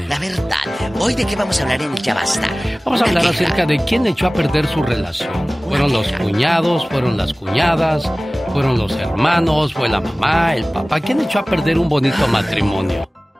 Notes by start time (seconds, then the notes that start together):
0.37 A1 A2 E3 A3, kick, closed hi-hat, shaker
0.52 closed hi-hat, shaker
0.65 A2 G3 A3 C4 E4 A4, muted clean electric guitar stroke, closed hi-hat
0.80 A2 G3 A3 C4, kick, closed hi-hat, shaker
0.93 A1 A3 C4, muted clean electric guitar stroke, snare, shaker
1.07 A2 E3, muted clean electric guitar stroke, closed hi-hat, shaker
1.22 G3 A3 C4, kick, open hi-hat, shaker
1.36 G3 A3 C4 E4 A4, closed hi-hat, shaker
1.50 E2 A2 E3 G3 C4 E4 A4, kick, closed hi-hat, shaker
1.64 G3 A3 C4, muted clean electric guitar stroke, snare, closed hi-hat, shaker
1.79 G3 A3 C4 E4 A4, muted clean electric guitar stroke, closed hi-hat, shaker
1.93 G3, muted clean electric guitar stroke, closed hi-hat, shaker
2.07 G3 C4 E4 A4, muted clean electric guitar stroke, snare, shaker
2.21 G3 A3 C4, muted clean electric guitar stroke, closed hi-hat, shaker
2.35 C2 A2 E3 G3 A3 C4 E4 A4, closed hi-hat
2.49 G1 G3 A3 C4, muted clean electric guitar stroke, closed hi-hat, shaker
2.64 A1 A2 E3 A3, kick, closed hi-hat, shaker
2.79 closed hi-hat, shaker
2.92 A2 G3 A3 C4 E4 A4, muted clean electric guitar stroke, closed hi-hat
3.07 A2 G3 A3 C4, kick, closed hi-hat, shaker
3.21 A1 A3 C4, muted clean electric guitar stroke, snare, shaker
3.35 A2 E3, muted clean electric guitar stroke, closed hi-hat, shaker
3.49 G3 A3 C4, kick, open hi-hat, shaker
3.64 G3 A3 C4 E4 A4, closed hi-hat, shaker
3.78 E2 A2 E3, muted clean electric guitar stroke, kick, closed hi-hat, shaker
3.92 G3 A3 C4, muted clean electric guitar stroke, snare, closed hi-hat, shaker
4.06 A3 C4, muted clean electric guitar stroke, closed hi-hat, shaker
4.20 G3 C4 E4 A4, kick, closed hi-hat, shaker
4.35 G3 A3 C4 E4 A4, snare, shaker
4.49 G3 A3 C4, muted clean electric guitar stroke, kick, closed hi-hat, shaker
4.62 C2 A2 E3 G3 C4 E4 A4, closed hi-hat
4.77 G3 A3 C4, muted clean electric guitar stroke, closed hi-hat, shaker
4.91 D2 D3 A3, kick, closed hi-hat, shaker
5.06 closed hi-hat, shaker
5.20 D3 E3 F#3 C4 E4 A4, muted clean electric guitar stroke, closed hi-hat
5.34 D3 F#3 C4, kick, closed hi-hat, shaker
5.48 D2 F#3 C4, muted clean electric guitar stroke, snare, shaker
5.62 D3, muted clean electric guitar stroke, closed hi-hat, shaker
5.77 E3 F#3 C4, kick, open hi-hat, shaker
5.90 F#3 A3 C4 E4 A4, closed hi-hat, shaker
6.05 F#2 D3, muted clean electric guitar stroke, kick, closed hi-hat, shaker
6.20 E3 F#3 C4, muted clean electric guitar stroke, snare, closed hi-hat, shaker
6.33 F#3 C4 E4 A4, muted clean electric guitar stroke, closed hi-hat, shaker
6.48 F#3, muted clean electric guitar stroke, closed hi-hat, shaker
6.62 F#3 C4 E4 A4, muted clean electric guitar stroke, snare, shaker
6.76 E3 F#3 C4, muted clean electric guitar stroke, closed hi-hat, shaker
6.90 D2 D3 F#3 A3 C4 E4 A4, closed hi-hat
7.05 C2 E3 F#3 C4, muted clean electric guitar stroke, closed hi-hat, shaker
7.18 D2 D3 A3, kick, closed hi-hat, shaker
7.34 closed hi-hat, shaker
7.46 D3 E3 F#3 C4 E4 A4, muted clean electric guitar stroke, closed hi-hat
7.61 D3 F#3 C4, kick, closed hi-hat, shaker
7.75 D2 F#3 C4, muted clean electric guitar stroke, snare, shaker
7.89 D3, muted clean electric guitar stroke, closed hi-hat, shaker
8.04 E3 F#3 C4, kick, open hi-hat, shaker
8.18 F#3 A3 C4 E4 A4, closed hi-hat, shaker
8.33 D3 F#3 C4 E4 A4, kick, closed hi-hat, shaker
8.47 E2 E3 F#3 C4, muted clean electric guitar stroke, snare, closed hi-hat, shaker
8.61 C2 F#3 C4 E4 A4, muted clean electric guitar stroke, closed hi-hat, shaker
8.76 D2 F#3, muted clean electric guitar stroke, kick, closed hi-hat, shaker
8.90 E2 F#3 A3 C4 E4 A4, snare, shaker
9.04 D2 E3 F#3 C4, muted clean electric guitar stroke, kick, closed hi-hat, shaker
9.18 D3 F#3 C4 E4 A4, closed hi-hat
9.32 E2 E3 F#3 C4, muted clean electric guitar stroke, closed hi-hat, shaker
9.47 A1 A2 E3 A3, kick, closed hi-hat, shaker
9.61 closed hi-hat, shaker
9.75 A2 G3 A3 C4 E4 A4, muted clean electric guitar stroke, closed hi-hat
9.90 A2 G3 A3 C4, kick, closed hi-hat, shaker
10.04 A1 A3 C4, muted clean electric guitar stroke, snare, shaker
10.18 A2 E3, muted clean electric guitar stroke, closed hi-hat, shaker
10.32 G3 A3 C4, kick, open hi-hat, shaker
10.46 G3 A3 C4 E4 A4, closed hi-hat, shaker
10.61 E2 A2 E3, muted clean electric guitar stroke, kick, closed hi-hat, shaker
10.75 G3 A3 C4, muted clean electric guitar stroke, closed hi-hat, shaker
10.89 A3 C4, muted clean electric guitar stroke, closed hi-hat, shaker
11.04 G3 C4 E4 A4, closed hi-hat, shaker
11.18 G3 C4 E4 A4, muted clean electric guitar stroke, snare, shaker
11.32 G3 A3 C4, muted clean electric guitar stroke, closed hi-hat, shaker
11.47 C2 A2 E3 G3 A3 C4 E4 A4, closed hi-hat
11.61 G1 G3 A3 C4, muted clean electric guitar stroke, closed hi-hat, shaker
11.75 A1 A2 E3 A3, kick, closed hi-hat, shaker
11.90 closed hi-hat, shaker
12.03 A2 G3 A3 C4 E4 A4, muted clean electric guitar stroke, closed hi-hat
12.18 A2 G3 A3 C4, kick, closed hi-hat, shaker
12.31 A1 A3 C4, muted clean electric guitar stroke, snare, shaker
12.46 A2 E3, muted clean electric guitar stroke, closed hi-hat, shaker
12.60 G3 A3 C4, kick, open hi-hat, shaker
12.74 G3 A3 C4 E4 A4, closed hi-hat, shaker
12.89 E2 A2 E3 G3 C4 E4 A4, kick, closed hi-hat, shaker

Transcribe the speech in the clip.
La verdad. Hoy de qué vamos a hablar en el Ya Basta. Vamos a hablar acerca de quién echó a perder su relación. Una fueron queja. los cuñados, fueron las cuñadas, fueron los hermanos, fue la mamá, el papá. ¿Quién echó a perder un bonito matrimonio?